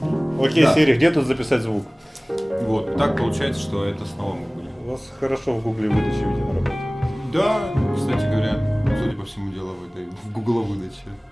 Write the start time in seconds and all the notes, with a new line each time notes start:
Already playing: F4
0.02 D#3 F3
0.10 G3 A#3 C#4
0.17 F4
2.29 G4 A#4
2.50 A#4 C#5
2.87 G4 A#4
2.94 F2 D#3
3.00 G#3 A#3
3.06 C4 G4
5.90 A#1 C#3 G#3 A#3 G4, cajon bass
5.96 C4 F4 G#4
6.16 cajon slap
6.33 cajon slap
6.52 F1
6.66 cajon slap
6.70 G4
6.88 cajon slap
7.02 cajon bass
7.26 cajon slap
7.42 F4, cajon slap
7.62 muted upright bass stroke, cajon slap
7.74 G1 C#3 G#3 A#3, cajon bass
7.79 C4 G4
7.88 G#4
8.00 cajon slap
8.10 F4, cajon slap
8.14 G#1 D#4
8.36 cajon slap
8.51 G#1, cajon slap
8.73 cajon slap
8.84 A#1 C#3 G#3 A#3, cajon bass
8.90 C#4 D#4 C5
8.98 F4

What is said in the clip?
Окей, Да. Сири, где тут записать звук? Вот, и так получается, что это снова мы были. У вас хорошо в гугле выдача, видимо, работает. Да, кстати говоря, судя по всему, дело в этой в гугло выдаче.